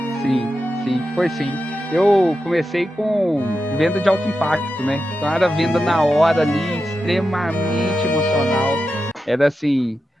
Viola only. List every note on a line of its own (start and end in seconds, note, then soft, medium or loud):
0.00 1.65 A#3 medium
1.76 2.19 B3 medium
2.17 2.57 A#3 medium
2.58 2.97 B3 medium
2.98 3.35 A#3 medium
3.36 3.56 G#3 medium
3.55 3.75 B3 medium
3.74 3.94 G#3 medium
3.92 4.09 B3 medium
4.09 4.28 G#3 medium
4.27 4.46 B3 medium
4.44 4.62 G#3 medium
4.60 4.77 B3 medium
4.78 4.95 G#3 medium
4.93 5.13 B3 medium
5.11 5.28 G#3 medium
5.27 5.42 B3 medium
5.43 5.62 G#3 medium
5.60 5.78 A#3 medium
5.77 5.96 G#3 medium
5.94 6.11 A#3 medium
6.12 6.32 G#3 medium
6.30 6.49 A#3 medium
6.48 6.68 G#3 medium
6.66 6.82 A#3 medium
6.83 7.02 G#3 medium
7.00 7.19 A#3 medium
7.17 7.36 G#3 medium
7.35 7.50 A#3 medium
7.51 7.69 G3 medium
7.68 7.85 A#3 medium
7.84 8.04 G3 medium
8.02 8.18 A#3 medium
8.19 8.36 G3 medium
8.35 8.55 A#3 medium
8.54 8.72 G3 medium
8.71 8.88 A#3 medium
8.90 9.09 G#3 medium
9.08 9.11 B3 medium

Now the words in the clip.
Sim, sim, foi sim. Eu comecei com venda de alto impacto, né? Então era venda uhum. na hora ali, extremamente emocional. Era assim,